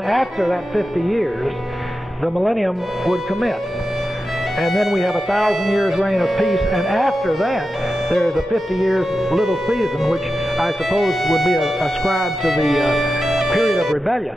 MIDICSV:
0, 0, Header, 1, 2, 480
1, 0, Start_track
1, 0, Key_signature, 2, "minor"
1, 0, Tempo, 902256
1, 1484, Time_signature, 4, 2, 24, 8
1, 1484, Tempo, 840336
1, 2444, Tempo, 823045
1, 3884, Tempo, 807537
1, 8042, End_track
2, 0, Start_track
2, 0, Title_t, "Violin"
2, 0, Program_c, 0, 40
2, 43, Note_on_c, 0, 66, 58
2, 166, Note_off_c, 0, 66, 0
2, 170, Note_on_c, 0, 64, 49
2, 283, Note_on_c, 0, 62, 50
2, 287, Note_off_c, 0, 64, 0
2, 522, Note_off_c, 0, 62, 0
2, 528, Note_on_c, 0, 59, 52
2, 1248, Note_off_c, 0, 59, 0
2, 1479, Note_on_c, 0, 71, 71
2, 1822, Note_off_c, 0, 71, 0
2, 1849, Note_on_c, 0, 73, 64
2, 1965, Note_on_c, 0, 74, 72
2, 1969, Note_off_c, 0, 73, 0
2, 2325, Note_off_c, 0, 74, 0
2, 2330, Note_on_c, 0, 76, 62
2, 2442, Note_on_c, 0, 78, 73
2, 2443, Note_off_c, 0, 76, 0
2, 2800, Note_off_c, 0, 78, 0
2, 2804, Note_on_c, 0, 74, 63
2, 2918, Note_on_c, 0, 76, 67
2, 2922, Note_off_c, 0, 74, 0
2, 3277, Note_off_c, 0, 76, 0
2, 3282, Note_on_c, 0, 74, 65
2, 3328, Note_off_c, 0, 74, 0
2, 3403, Note_on_c, 0, 58, 58
2, 3404, Note_on_c, 0, 73, 73
2, 3742, Note_off_c, 0, 58, 0
2, 3758, Note_off_c, 0, 73, 0
2, 3769, Note_on_c, 0, 74, 66
2, 3880, Note_on_c, 0, 73, 72
2, 3885, Note_off_c, 0, 74, 0
2, 4119, Note_off_c, 0, 73, 0
2, 4119, Note_on_c, 0, 70, 67
2, 4355, Note_off_c, 0, 70, 0
2, 4358, Note_on_c, 0, 74, 73
2, 4599, Note_on_c, 0, 73, 61
2, 4601, Note_off_c, 0, 74, 0
2, 4722, Note_off_c, 0, 73, 0
2, 4725, Note_on_c, 0, 71, 62
2, 4772, Note_off_c, 0, 71, 0
2, 4842, Note_on_c, 0, 70, 70
2, 5079, Note_off_c, 0, 70, 0
2, 5086, Note_on_c, 0, 73, 79
2, 5326, Note_off_c, 0, 73, 0
2, 5328, Note_on_c, 0, 71, 75
2, 5688, Note_off_c, 0, 71, 0
2, 5689, Note_on_c, 0, 73, 73
2, 5808, Note_off_c, 0, 73, 0
2, 5811, Note_on_c, 0, 74, 81
2, 6168, Note_off_c, 0, 74, 0
2, 6181, Note_on_c, 0, 76, 69
2, 6295, Note_off_c, 0, 76, 0
2, 6296, Note_on_c, 0, 78, 82
2, 6645, Note_off_c, 0, 78, 0
2, 6658, Note_on_c, 0, 74, 75
2, 6768, Note_on_c, 0, 78, 77
2, 6771, Note_off_c, 0, 74, 0
2, 7117, Note_off_c, 0, 78, 0
2, 7132, Note_on_c, 0, 76, 80
2, 7244, Note_on_c, 0, 62, 76
2, 7245, Note_on_c, 0, 74, 89
2, 7246, Note_off_c, 0, 76, 0
2, 7582, Note_off_c, 0, 62, 0
2, 7599, Note_off_c, 0, 74, 0
2, 7614, Note_on_c, 0, 76, 82
2, 7729, Note_off_c, 0, 76, 0
2, 7729, Note_on_c, 0, 74, 90
2, 7965, Note_off_c, 0, 74, 0
2, 7969, Note_on_c, 0, 71, 78
2, 8042, Note_off_c, 0, 71, 0
2, 8042, End_track
0, 0, End_of_file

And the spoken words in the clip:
after that 50 years, the millennium would commence and then we have a thousand years reign of peace, and after that there is a 50 years little season, which I suppose would be ascribed to the uh, period of rebellion.